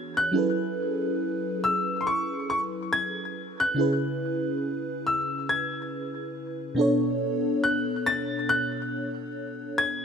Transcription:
0.00 0.29 E3 medium
0.00 0.30 B3 medium
0.00 0.30 D4 medium
0.00 0.31 F#4 medium
0.00 0.32 G#4 medium
0.00 0.32 C#5 medium
0.00 0.19 G#6 loud
0.17 1.68 F#6 loud
0.32 3.72 F#3 medium
0.32 3.73 C#4 medium
0.32 3.73 E4 medium
0.32 3.74 G#4 medium
0.37 3.74 A4 medium
0.37 3.75 B4 medium
1.64 1.98 E6 loud
2.01 2.06 C6 medium
2.07 2.48 C#6 medium
2.50 2.59 C#6 medium
2.93 3.62 G#6 loud
3.60 5.11 F#6 loud
3.75 6.72 C#3 medium
3.75 6.73 C#4 medium
3.75 6.74 E4 medium
3.79 6.74 G#4 medium
3.79 6.75 B4 medium
5.07 5.16 E6 medium
5.49 6.74 G#6 medium
6.75 10.05 B2 medium
6.75 10.05 B3 medium
6.75 10.05 D4 medium
6.79 10.05 A4 medium
6.79 10.05 C#5 medium
7.64 8.07 F#6 loud
8.06 8.50 A6 loud
8.49 9.81 F#6 loud
9.78 10.05 G#6 loud

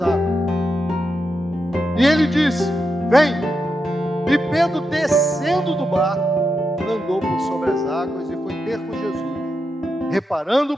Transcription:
0.00 1.72 F2 medium
0.00 0.47 F3 medium
0.06 1.52 G4 medium
0.26 1.94 A#3 soft
0.48 2.15 F3 medium
0.89 1.73 A#4 medium
1.53 2.58 C4 soft
1.73 3.41 F2 medium
1.73 2.78 C5 medium
1.95 2.99 A#3 soft
2.16 3.83 F3 medium
2.60 3.42 G4 medium
2.79 3.63 F4 soft
3.00 3.42 A#3 soft
3.42 5.07 D3 medium
3.42 4.46 A4 medium
3.64 4.04 F4 soft
3.85 5.51 F3 medium
4.05 4.66 F4 soft
4.27 5.10 C5 medium
4.47 4.87 A4 soft
4.67 5.31 F4 soft
4.89 6.15 A4 soft
5.08 6.74 D3 medium
5.08 5.94 D5 loud
5.32 5.73 F4 soft
5.53 6.80 F3 medium
5.74 6.35 F4 soft
5.96 6.80 D5 loud
6.16 6.57 A4 soft
6.36 6.74 F4 soft
6.58 6.74 A4 soft
6.78 8.48 E3 medium
6.78 7.22 C5 loud
7.01 7.43 E4 soft
7.21 8.92 C4 medium
7.21 8.51 A4 medium
7.44 7.84 E4 soft
7.67 9.81 G4 medium
7.85 8.06 E4 soft
8.07 8.28 E4 soft
8.29 8.71 E4 soft
8.50 10.18 E3 medium
8.73 9.13 E4 soft
8.93 10.00 C4 medium
9.14 9.34 E4 soft
9.36 9.82 E4 soft
9.83 10.18 E4 medium
10.01 10.18 C4 soft

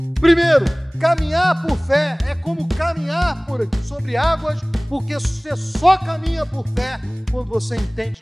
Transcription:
0.00 0.12 C3 loud
0.04 closed hi-hat soft
0.16 0.36 C2 loud
0.16 kick loud
0.16 closed hi-hat medium
0.29 closed hi-hat soft
0.42 0.53 C3 medium
0.42 closed hi-hat medium
0.55 0.66 C3 loud
0.55 closed hi-hat medium
0.66 0.87 C2 loud
0.66 kick loud
0.66 snare loud
0.80 closed hi-hat soft
0.92 1.13 C3 medium
0.92 open hi-hat medium
1.05 closed hi-hat medium
1.18 1.38 E2 loud
1.18 kick loud
1.18 closed hi-hat medium
1.31 closed hi-hat soft
1.43 1.63 E3 medium
1.43 closed hi-hat medium
1.56 closed hi-hat medium
1.68 1.89 E2 loud
1.68 kick medium
1.68 snare loud
1.83 closed hi-hat soft
1.95 2.14 E3 loud
1.95 open hi-hat medium
2.08 closed hi-hat soft
2.20 2.39 E2 loud
2.20 kick loud
2.20 closed hi-hat medium
2.33 closed hi-hat soft
2.46 2.56 E3 loud
2.46 closed hi-hat medium
2.59 2.68 E3 loud
2.59 closed hi-hat medium
2.71 2.90 E2 loud
2.71 kick loud
2.71 snare loud
2.84 closed hi-hat soft
2.96 3.24 E3 loud
2.96 open hi-hat medium
3.11 closed hi-hat soft
3.22 3.41 A1 loud
3.22 kick loud
3.22 closed hi-hat medium
3.35 closed hi-hat soft
3.48 3.67 A2 loud
3.48 closed hi-hat medium
3.61 closed hi-hat soft
3.73 3.92 A1 loud
3.73 kick loud
3.73 snare loud
3.87 closed hi-hat soft
3.99 4.25 A2 loud
3.99 open hi-hat medium
4.13 closed hi-hat soft
4.24 4.43 A1 loud
4.24 kick loud
4.24 closed hi-hat medium
4.37 snare soft
4.37 closed hi-hat soft
4.49 4.59 A2 medium
4.49 closed hi-hat medium
4.62 4.71 A2 loud
4.62 closed hi-hat medium
4.74 4.93 A1 loud
4.74 kick loud
4.74 snare loud
4.88 closed hi-hat soft
5.00 5.38 A2 loud
5.00 open hi-hat medium
5.13 closed hi-hat soft
5.25 kick loud
5.25 closed hi-hat medium
5.38 closed hi-hat soft
5.50 5.69 A2 loud
5.50 closed hi-hat medium
5.63 closed hi-hat soft
5.75 5.94 A1 medium
5.75 kick medium
5.75 snare loud
5.89 closed hi-hat soft
6.00 6.20 A2 loud
6.00 open hi-hat medium
6.15 closed hi-hat soft
6.26 6.46 A1 loud
6.26 kick loud
6.26 closed hi-hat medium
6.40 snare soft
6.40 closed hi-hat soft
6.52 6.62 A2 medium
6.52 closed hi-hat medium
6.65 6.79 A2 loud
6.65 closed hi-hat medium
6.77 7.05 A1 medium
6.77 kick loud
6.77 snare loud
6.91 closed hi-hat soft
7.03 7.22 A2 medium
7.03 open hi-hat medium
7.16 closed hi-hat medium
7.27 7.47 A1 loud
7.27 kick loud
7.27 closed hi-hat medium
7.41 closed hi-hat soft
7.53 7.73 A2 medium
7.53 closed hi-hat medium
7.66 closed hi-hat soft
7.77 7.98 A1 medium
7.77 kick medium
7.77 snare medium
8.03 8.14 A2 loud
8.03 closed hi-hat medium

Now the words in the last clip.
Primeiro, caminhar por fé é como caminhar por, sobre águas, porque você só caminha por fé quando você entende